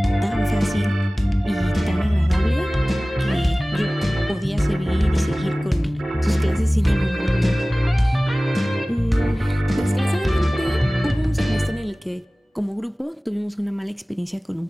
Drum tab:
CC |----------------|----------------|----------------|----------------|
HH |x---x---x---x---|x---x---x---x---|x---x---x---x---|x---x---x---x---|
SD |----o-------o---|----o-------o---|----oo------o---|----oo------o---|
T1 |----------------|----------------|----------------|----------------|
T2 |----------------|----------------|----------------|----------------|
FT |----------------|----------------|----------------|----------------|
BD |o-------oo------|o--o----o-------|o--o----o-------|o--o----o-------|

CC |----------------|x---------------|
HH |x---x-----------|----------------|
SD |----oo--oo------|o---------------|
T1 |-----------o----|----------------|
T2 |------------o---|----------------|
FT |--------------oo|----------------|
BD |o-------o-------|----------------|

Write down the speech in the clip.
tan fácil y tan agradable que yo podía seguir y seguir con sus clases sin ningún problema. Mm, desgraciadamente hubo un semestre en el que como grupo tuvimos una mala experiencia con un